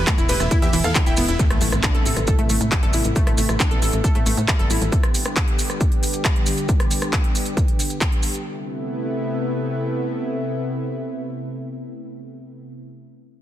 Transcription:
Already playing: A2 E3 B3 E4
0.07 A3 E4, kick, clap, closed hi-hat, ride, maracas
0.18 F1 E4, closed hi-hat, maracas
0.29 E1 E4 G4 B4, open hi-hat, ride, maracas
0.40 E1 E4, cross-stick, closed hi-hat, maracas
0.51 E4, kick, closed hi-hat, ride, maracas
0.62 E2 E3 G4 E5, closed hi-hat, maracas
0.73 E1 E3 E4, open hi-hat, ride, maracas
0.84 E2 A4 F5, closed hi-hat, maracas
0.95 D3 E4, kick, clap, closed hi-hat, ride, maracas
1.06 D1 E4 E5 G5, closed hi-hat, maracas
1.17 E1 B3 E4, open hi-hat, ride, maracas
1.28 E1 E4, closed hi-hat, maracas
1.39 C3 A3 B3 E4, kick, closed hi-hat, impact, maracas
1.50 A1 A3, cross-stick, closed hi-hat
1.61 A1 A3, open hi-hat, maracas
1.72 A1, cross-stick, closed hi-hat, maracas
1.83 D4, kick, clap, closed hi-hat, maracas
1.94 B1 A4, closed hi-hat
2.05 A1 A4, open hi-hat, maracas
2.16 A1, cross-stick, closed hi-hat, maracas
2.27 A4, kick, closed hi-hat, maracas
2.39 A2 A3, closed hi-hat
2.50 A1 A3, open hi-hat, maracas
2.61 A2, closed hi-hat, maracas
2.72 G3, kick, clap, closed hi-hat, maracas
2.83 G1 A4, closed hi-hat
2.93 A1 E4, open hi-hat, maracas
3.04 A1, closed hi-hat, maracas
3.15 A3, kick, closed hi-hat, maracas
3.27 A1 A3, cross-stick, closed hi-hat
3.38 A1 A3, open hi-hat, maracas
3.49 A1, cross-stick, closed hi-hat, maracas
3.60 D4, kick, clap, closed hi-hat, maracas
3.71 B1 A4, closed hi-hat
3.82 A1 A4, open hi-hat, maracas
3.92 A1, closed hi-hat, maracas
4.04 A4, kick, closed hi-hat, maracas
4.15 A2 A3, closed hi-hat
4.26 A1 A3, open hi-hat, maracas
4.37 A2, closed hi-hat, maracas
4.48 G3, kick, clap, closed hi-hat, maracas
4.59 G1 A4, closed hi-hat
4.70 A1 E4, open hi-hat, maracas
4.81 A1, closed hi-hat, maracas
4.92 D3 G3 G4, kick, closed hi-hat, maracas
5.03 cross-stick, closed hi-hat
5.14 open hi-hat, maracas
5.25 cross-stick, closed hi-hat, maracas
5.36 kick, clap, closed hi-hat, maracas
5.48 closed hi-hat
5.59 open hi-hat, maracas
5.70 cross-stick, closed hi-hat, maracas
5.80 kick, closed hi-hat, maracas
5.92 closed hi-hat
6.03 open hi-hat, maracas
6.13 closed hi-hat, maracas
6.24 kick, clap, closed hi-hat, maracas
6.36 closed hi-hat
6.46 open hi-hat, maracas
6.57 closed hi-hat, maracas
6.68 kick, closed hi-hat, maracas
6.80 cross-stick, closed hi-hat
6.91 open hi-hat, maracas
7.01 cross-stick, closed hi-hat, maracas
7.13 kick, clap, closed hi-hat, maracas
7.24 closed hi-hat
7.35 open hi-hat, maracas
7.45 closed hi-hat, maracas
7.57 kick, closed hi-hat, maracas
7.68 closed hi-hat
7.79 open hi-hat, maracas
7.90 closed hi-hat, maracas
8.01 kick, clap, closed hi-hat, maracas
8.12 closed hi-hat
8.23 open hi-hat, maracas
8.34 closed hi-hat, maracas
8.45 C3 A3 B3 E4

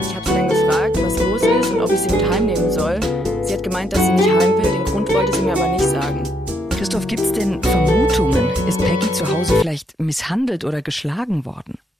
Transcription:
Already playing: A2 F#4 B4 F#5 A5 C#6
0.02 A1, closed hi-hat, shaker
0.25 D2 D3 F#3 B3 E4 F#4, kick, cross-stick, closed hi-hat, shaker
0.48 A4, closed hi-hat, shaker
0.70 cross-stick, closed hi-hat, shaker
0.94 A1 F#3 B3 E4 B4, kick, closed hi-hat, shaker
1.17 A1 A2 B4, kick, closed hi-hat, shaker
1.40 A1 F#3 B3 E4 B4, closed hi-hat, shaker
1.63 cross-stick, closed hi-hat, shaker
1.86 G4, closed hi-hat, shaker
2.09 G#1 G#2 F#3 B3 D4, kick, closed hi-hat, shaker
2.13 G#4
2.32 cross-stick, closed hi-hat, shaker
2.55 F#3 B3 D4, closed hi-hat, shaker
2.78 D2, closed hi-hat, shaker
3.01 C#2 C#3 B3 F4 A4, kick, cross-stick, closed hi-hat, shaker
3.25 G#1 B3 F4 A4, closed hi-hat, shaker
3.49 closed hi-hat
3.71 closed hi-hat, shaker
3.94 F#2 F#3 C#4 E4 F#4 A4, kick, cross-stick, closed hi-hat, shaker
4.17 A4, closed hi-hat, shaker
4.40 cross-stick, closed hi-hat, shaker
4.64 C#2 C#4 E4 A4 B4, kick, closed hi-hat, shaker
4.86 C#2 C#3, kick, closed hi-hat, shaker
5.09 C#2 B4, closed hi-hat, shaker
5.32 C#4 E4 A4, cross-stick, closed hi-hat, shaker
5.55 F#4, closed hi-hat, shaker
5.78 C#2 C#3 B3 E4 G4, kick, closed hi-hat, shaker
6.01 cross-stick, closed hi-hat, shaker
6.25 closed hi-hat
6.47 E2 A#3 E4, closed hi-hat, shaker
6.71 F#2 F#3, kick, cross-stick, closed hi-hat, shaker
6.94 C#2, closed hi-hat, shaker
7.17 A#3 E4 G4, closed hi-hat, shaker
7.40 closed hi-hat, shaker
7.63 B1 B3 D4 F#4 A4 C#5 C#6, kick, cross-stick, closed hi-hat, shaker
7.85 A4, closed hi-hat, shaker
8.08 cross-stick, closed hi-hat, shaker
8.32 F#2 D4 A4 B4 C#5, kick, closed hi-hat, shaker
8.55 F#2 F#3, kick, closed hi-hat, shaker
8.79 F#2 D4 A4 B4 C#5, closed hi-hat, shaker
9.02 cross-stick, closed hi-hat, shaker
9.25 G4, closed hi-hat, shaker
9.48 A1 A3 C#4 G4 A4 B4 G5, kick, closed hi-hat, shaker

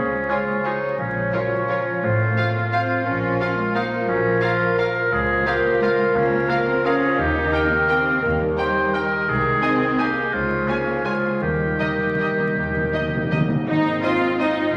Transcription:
Already playing: C#2 C#3 F3 G#3 A#3 C#4 F4 G#4 C#5
0.11 G#3
0.29 F4 G#4 C#5
0.47 C#5
0.64 D#4 F4 G#4 C#5
0.82 C#5
0.98 A#1 A#2 F3 C#4 F4 C#5
1.16 A#3
1.33 F#3 C#4 F4 A#4 C#5
1.51 C#5
1.69 F3 F4 A#4 C#5
1.86 C#5
2.03 A1 A2 F3 A3 F4 C5
2.19 C4
2.37 F4 C5 F5
2.54 A#3 F5
2.72 F3 C4 F4 C5 F5
2.89 F5
3.05 A#1 A#2 F3 C#4 F4 A#4
3.23 A#3
3.39 F4 A#4 F5
3.57 G#3 F5
3.75 F3 A#3 D#4 F4 A#4 F5
3.93 F5
4.08 A#1 A#2 F#3 C#4
4.25 F3 A#3
4.42 F4 A#4 F5
4.60 F5
4.78 F4 A#4 F5
4.95 F5
5.11 C#2 C#3 F3 G#3 F4 G#4 A#4
5.28 A#3
5.46 F3 A#3 F4 G4 A#4 F5
5.64 F5
5.81 F3 G#3 F4 A#4 F5
5.99 F5
6.15 C#2 C#3 F3 A#3 C#4 A#4
6.32 A#3
6.49 F4 A#4 F5
6.67 C4 F5
6.84 F3 C#4 F4 G#4 A#4 F5
7.01 F5
7.17 D#2 D#3 D#4 G4 A#4
7.34 A#3
7.52 D#4 G4 A#4 G5
7.70 A#3 D#5
7.87 C4 D#4 A#4 G5
8.05 D#5
8.22 D#2 D#3 A#3 G4
8.38 G3 A#3
8.57 D#4 G4 A#4 C5 G5
8.75 D#5
8.94 D#4 A#4 G5
9.11 D#5
9.27 C2 C3 D#3 G#3 D#4 G#4
9.45 D#4
9.62 D#3 C4 D#4 G#4 D#5 G#5
9.81 D#5
9.98 A#3 D#4 G4 G#4 D#5 G#5
10.16 D#5
10.32 C#2 C#3 F3 G#3 F4 G#4
10.50 C#4
10.67 A#3 C#4 F4 G#4 C#5 G#5
10.87 F5
11.04 F3 G#3 F4 G#4 C#5 G#5
11.23 F5
11.41 D#2 D#3 G3 D#4 G4 A#4
11.49 D#3
11.57 D#3 D#4
11.65 D#3
11.73 D#3
11.80 D#3 D#4 A#4 D#5
11.90 D#3
11.98 D#3 A#4
12.06 D#3
12.15 D#3
12.19 D#3 D#4 A#4 D#5
12.31 D#3
12.38 D#3 A#4
12.46 D#3
12.54 D#2 D#3
12.61 D#3
12.69 D#3
12.74 D#3 D#4
12.84 D#3
12.93 D#3 D#4 A#4 D#5
13.01 D#3
13.09 D#3 A#4
13.17 D#3
13.25 D#3
13.31 D#3 D#4 A#4 D#5
13.40 D#3
13.48 D#3 A#4
13.56 D#3
13.67 G#1 G#2 C4 D#4
13.84 C4
14.02 F4 C5 D#5
14.21 C5
14.39 D#4 C5 D#5
14.57 D#4
14.73 G#1 G#2 G#3 F4

